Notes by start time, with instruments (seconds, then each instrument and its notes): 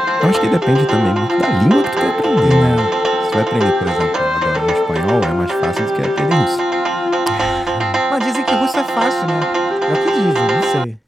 Already playing: xiao C5, horsehead fiddle C5
0.07 pipa F3 C4
0.20 pipa F3 C4, xiao A4, horsehead fiddle A4
0.35 pipa F3 C4
0.62 pipa F3 C4, xiao G4, horsehead fiddle G4
0.75 pipa F3 C4
0.88 pipa F3 C4, xiao F4
0.92 horsehead fiddle F4
1.16 pipa F3 C4
1.29 pipa F3 C4, xiao F4, horsehead fiddle F4
1.42 pipa F3 C4
1.71 pipa F3 C4, horsehead fiddle G4, xiao A4
1.76 xiao G4
1.84 pipa F3 C4
1.97 pipa F3 C4, horsehead fiddle A4, xiao C5
2.01 xiao A4
2.24 pipa F3 C4
2.37 pipa F3 C4
2.50 pipa F3 C4
2.78 pipa F3 C4
2.92 pipa F3 C4
3.05 pipa F3 C4
3.32 pipa F3 C4
3.47 pipa F3 C4
3.59 pipa F3 C4, xiao G4, horsehead fiddle G4
3.87 pipa F3 C4, horsehead fiddle A4, xiao A4 C5
4.00 pipa F3 C4
4.14 pipa C3 G3, xiao C5, horsehead fiddle C5
4.41 pipa C3 G3
4.55 pipa C3 G3, horsehead fiddle A4, xiao C5
4.59 xiao A4
4.68 pipa C3 G3
4.95 pipa C3 G3, xiao G4, horsehead fiddle G4
5.08 pipa C3 G3
5.22 pipa C3 G3, xiao F4, horsehead fiddle F4
5.49 pipa C3 G3, xiao G4, horsehead fiddle G4
5.63 pipa C3 G3
5.76 pipa C3 G3, xiao G4, horsehead fiddle G4
6.04 pipa C3 G3, xiao G4, horsehead fiddle G4
6.17 pipa C3 G3
6.24 horsehead fiddle G4
6.31 pipa F3 C4, horsehead fiddle F4, xiao F4
6.59 pipa F3 C4
6.72 pipa F3 C4
6.85 pipa F3 C4
7.12 pipa F3 C4
7.26 pipa F3 C4
7.39 pipa F3 C4
7.67 pipa F3 C4
7.80 pipa F3 C4
7.94 pipa F3 C4
8.20 pipa F3 C4
8.35 pipa F3 C4
8.48 pipa F3 C4
8.74 pipa F3 C4
8.88 pipa F3 C4, horsehead fiddle F4
9.01 pipa F3 C4
9.28 pipa F3 C4
9.41 pipa F3 C4
9.54 pipa F3 C4
9.71 horsehead fiddle G4
9.82 pipa F3 C4
9.95 pipa F3 C4
10.07 pipa F3 C4
10.35 pipa F3 C4
10.49 pipa F3 C4
10.62 pipa F3 C4
10.78 horsehead fiddle F4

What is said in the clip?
Eu acho que depende também muito da língua que tu quer aprender, né? Né? Se tu vai aprender, por exemplo, agora um espanhol, é mais fácil do que aprender russo. Mas dizem que russo é fácil, né? É o que dizem, não sei.